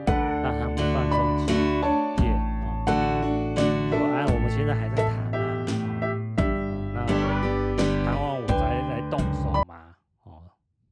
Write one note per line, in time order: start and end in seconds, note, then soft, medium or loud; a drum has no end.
0.07 1.90 D2 medium
0.07 0.76 D3 medium
0.07 4.25 D4 medium
0.07 1.09 A4 medium
0.07 0.33 B4 medium
0.07 1.16 F#5 loud
0.07 kick loud
0.07 closed hi-hat medium
0.33 4.25 A4 medium
0.77 1.44 D3 medium
0.77 1.44 A3 medium
0.77 1.45 D4 medium
0.77 1.45 F#4 loud
0.77 closed hi-hat medium
1.11 1.79 D5 medium
1.11 1.78 B5 loud
1.48 1.81 D3 medium
1.48 1.82 A3 loud
1.48 1.82 D4 medium
1.48 1.81 F#4 loud
1.48 snare medium
1.48 closed hi-hat medium
1.82 2.17 D4 soft
1.82 2.16 F#4 medium
1.82 2.84 C#5 medium
1.82 2.91 A5 loud
2.18 4.00 A1 medium
2.18 3.51 A2 medium
2.18 kick loud
2.18 closed hi-hat medium
2.87 3.21 D3 medium
2.87 3.21 A3 medium
2.87 3.22 D4 loud
2.87 3.21 F#4 loud
2.87 3.54 A4 medium
2.87 3.60 F#5 loud
2.87 closed hi-hat medium
3.22 3.56 D4 soft
3.22 3.56 F#4 medium
3.56 3.91 D3 medium
3.56 3.91 A3 medium
3.56 3.92 D4 medium
3.56 3.90 F#4 medium
3.56 3.94 D5 medium
3.56 snare loud
3.56 closed hi-hat medium
3.92 4.27 D4 medium
3.92 4.26 F#4 medium
3.92 4.94 A4 medium
3.92 4.96 E5 medium
4.27 6.10 A1 medium
4.27 5.61 A2 medium
4.27 6.37 A4 medium
4.27 6.37 C#5 medium
4.27 kick loud
4.27 closed hi-hat medium
4.97 5.64 B2 medium
4.97 5.06 A4 medium
4.97 5.06 E5 medium
4.97 closed hi-hat medium
5.33 6.00 G4 medium
5.33 6.00 E5 medium
5.67 6.34 A2 medium
5.67 snare medium
5.67 closed hi-hat medium
6.02 6.11 G4 medium
6.02 6.10 E5 medium
6.38 8.21 G1 medium
6.38 7.72 G2 medium
6.38 7.75 G4 medium
6.38 7.83 E5 medium
6.38 kick loud
6.38 closed hi-hat medium
7.08 7.42 D3 medium
7.08 7.42 G3 medium
7.08 7.43 B3 medium
7.08 7.41 G4 loud
7.08 7.34 A4 medium
7.08 7.29 C#5 medium
7.08 closed hi-hat medium
7.29 9.63 D5 medium
7.34 9.63 B4 medium
7.43 7.77 B3 medium
7.43 7.77 G4 medium
7.78 8.12 D3 medium
7.78 8.12 G3 medium
7.78 8.12 B3 medium
7.78 8.11 G4 medium
7.78 8.46 G4 medium
7.78 8.51 D5 medium
7.78 snare medium
7.78 closed hi-hat medium
8.12 8.48 B3 soft
8.12 8.47 G4 medium
8.48 9.10 D2 medium
8.48 9.63 D3 medium
8.48 9.51 B4 medium
8.48 9.58 G5 medium
8.48 kick loud
8.48 closed hi-hat medium
9.18 9.63 C#2 medium
9.18 9.63 F#2 medium
9.18 closed hi-hat medium
9.54 9.63 D5 medium
9.54 9.63 B5 loud